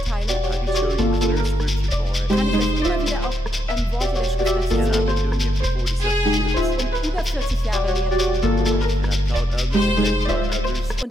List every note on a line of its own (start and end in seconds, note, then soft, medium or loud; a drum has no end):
0.00 0.16 C#5 medium
0.05 0.97 E1 medium
0.05 closed hi-hat medium
0.05 shekere soft
0.21 shekere soft
0.28 0.37 F#4 medium
0.28 0.37 G4 medium
0.28 0.37 D5 medium
0.28 shekere medium
0.43 0.48 F#4 medium
0.43 0.48 G4 medium
0.43 0.48 C#5 medium
0.43 closed hi-hat medium
0.43 shekere soft
0.52 shekere soft
0.67 0.74 F#4 medium
0.67 0.74 G4 medium
0.67 0.74 D5 medium
0.67 closed hi-hat medium
0.67 shekere soft
0.75 0.96 F#4 medium
0.75 0.96 G4 medium
0.75 0.88 C#5 medium
0.75 0.96 D5 medium
0.75 shekere medium
0.90 shekere soft
0.98 1.90 G1 medium
0.98 1.19 A#3 medium
0.98 1.19 F4 medium
0.98 1.19 A4 loud
0.98 closed hi-hat medium
0.98 shekere medium
1.14 shekere soft
1.21 1.30 A#3 medium
1.21 1.30 F4 medium
1.21 1.30 A4 medium
1.21 cross-stick soft
1.21 shekere medium
1.36 1.49 A#4 medium
1.36 shekere soft
1.45 shekere medium
1.60 cross-stick medium
1.60 closed hi-hat medium
1.60 shekere soft
1.68 shekere medium
1.83 closed hi-hat medium
1.83 shekere soft
1.91 2.83 F1 medium
1.91 2.09 D5 medium
1.91 closed hi-hat medium
1.91 shekere medium
2.06 shekere soft
2.14 shekere medium
2.29 2.34 G#3 medium
2.29 2.34 D#4 medium
2.29 2.34 G4 loud
2.29 2.78 C5 medium
2.29 closed hi-hat medium
2.29 shekere soft
2.37 shekere medium
2.53 2.57 G#3 medium
2.53 2.57 D#4 medium
2.53 2.57 G#4 loud
2.53 closed hi-hat soft
2.53 shekere soft
2.61 shekere medium
2.76 shekere soft
2.84 3.76 D1 medium
2.84 2.98 F4 medium
2.84 2.98 C5 medium
2.84 3.02 D5 loud
2.84 2.98 E5 medium
2.84 shekere medium
3.00 shekere soft
3.07 cross-stick soft
3.07 shekere loud
3.22 3.42 C5 medium
3.22 closed hi-hat soft
3.22 shekere soft
3.31 shekere soft
3.46 cross-stick medium
3.46 closed hi-hat medium
3.46 shekere soft
3.53 shekere medium
3.69 3.88 E5 medium
3.69 closed hi-hat medium
3.69 shekere soft
3.77 4.69 E1 medium
3.77 shekere medium
3.92 shekere soft
4.00 4.09 F#4 medium
4.00 4.09 G4 medium
4.00 4.09 D5 medium
4.00 closed hi-hat soft
4.00 shekere loud
4.15 4.20 F#4 medium
4.15 4.20 G4 medium
4.15 4.20 C#5 medium
4.15 closed hi-hat medium
4.15 shekere soft
4.24 shekere medium
4.39 4.46 F#4 medium
4.39 4.46 G4 medium
4.39 4.46 D5 medium
4.39 closed hi-hat soft
4.39 shekere soft
4.46 4.68 F#4 medium
4.46 4.68 G4 medium
4.46 4.68 D5 medium
4.46 4.60 E5 medium
4.46 shekere medium
4.62 shekere soft
4.70 5.62 G1 medium
4.70 4.92 A#3 medium
4.70 4.92 F4 medium
4.70 4.92 A4 loud
4.70 closed hi-hat medium
4.70 shekere medium
4.86 shekere soft
4.93 5.02 A#3 medium
4.93 5.02 F4 medium
4.93 5.02 A4 medium
4.93 cross-stick soft
4.93 shekere medium
5.09 5.21 C5 medium
5.09 shekere soft
5.17 shekere soft
5.32 cross-stick medium
5.32 closed hi-hat medium
5.32 shekere soft
5.40 shekere loud
5.55 closed hi-hat medium
5.55 shekere soft
5.63 6.55 F1 medium
5.63 5.81 C5 medium
5.63 closed hi-hat medium
5.63 shekere medium
5.79 shekere soft
5.87 closed hi-hat soft
5.87 shekere medium
6.01 6.50 G#4 medium
6.01 closed hi-hat medium
6.01 shekere soft
6.10 shekere soft
6.25 6.32 G#3 medium
6.25 6.32 D#4 medium
6.25 6.32 G4 loud
6.25 closed hi-hat soft
6.25 shekere soft
6.33 shekere medium
6.48 shekere soft
6.56 7.48 D1 medium
6.56 6.70 F4 medium
6.56 6.70 C5 medium
6.56 6.74 C5 loud
6.56 6.70 E5 medium
6.56 closed hi-hat medium
6.56 shekere medium
6.72 shekere soft
6.79 cross-stick soft
6.79 shekere medium
6.95 7.14 B4 medium
6.95 closed hi-hat soft
6.95 shekere soft
7.03 shekere medium
7.18 cross-stick medium
7.18 closed hi-hat medium
7.18 shekere soft
7.26 shekere loud
7.41 7.61 C#5 medium
7.41 closed hi-hat medium
7.41 shekere soft
7.49 8.41 E1 medium
7.49 closed hi-hat medium
7.49 shekere soft
7.64 shekere soft
7.73 7.81 F#4 medium
7.73 7.81 G4 medium
7.73 7.81 D5 medium
7.73 closed hi-hat soft
7.73 shekere medium
7.88 7.92 F#4 medium
7.88 7.92 G4 medium
7.88 7.92 C#5 medium
7.88 closed hi-hat medium
7.88 shekere soft
7.95 shekere medium
8.11 8.18 F#4 medium
8.11 8.18 G4 medium
8.11 8.18 D5 medium
8.11 closed hi-hat medium
8.11 shekere soft
8.19 8.40 F#4 medium
8.19 8.40 G4 medium
8.19 8.32 C#5 medium
8.19 8.40 D5 medium
8.19 shekere medium
8.34 shekere soft
8.42 9.34 G1 medium
8.42 8.64 A#3 loud
8.42 8.64 F4 medium
8.42 8.64 A4 loud
8.42 closed hi-hat medium
8.42 shekere soft
8.57 shekere soft
8.66 8.74 A#3 medium
8.66 8.74 F4 medium
8.66 8.74 A4 medium
8.66 cross-stick soft
8.66 shekere medium
8.81 8.93 A#4 medium
8.81 closed hi-hat soft
8.81 shekere soft
8.89 shekere soft
9.03 cross-stick medium
9.03 closed hi-hat medium
9.03 shekere soft
9.12 shekere medium
9.27 closed hi-hat medium
9.27 shekere soft
9.35 10.27 F1 medium
9.35 9.53 D5 medium
9.35 closed hi-hat medium
9.35 shekere medium
9.51 shekere soft
9.58 closed hi-hat soft
9.58 shekere medium
9.73 9.78 G#3 medium
9.73 9.78 D#4 medium
9.73 9.79 G4 medium
9.73 10.22 C5 medium
9.73 closed hi-hat medium
9.73 shekere soft
9.82 shekere medium
9.97 10.02 G#3 medium
9.97 10.02 D#4 medium
9.97 10.02 G#4 loud
9.97 closed hi-hat medium
9.97 shekere soft
10.05 shekere medium
10.21 shekere soft
10.28 11.03 D1 medium
10.28 10.42 F4 medium
10.28 10.42 C5 medium
10.28 10.46 D5 medium
10.28 10.42 E5 medium
10.28 closed hi-hat medium
10.28 shekere soft
10.44 shekere soft
10.52 cross-stick soft
10.52 shekere medium
10.67 10.86 C5 medium
10.67 closed hi-hat soft
10.67 shekere soft
10.75 shekere soft
10.90 cross-stick medium
10.90 closed hi-hat medium
10.90 shekere soft
10.98 shekere medium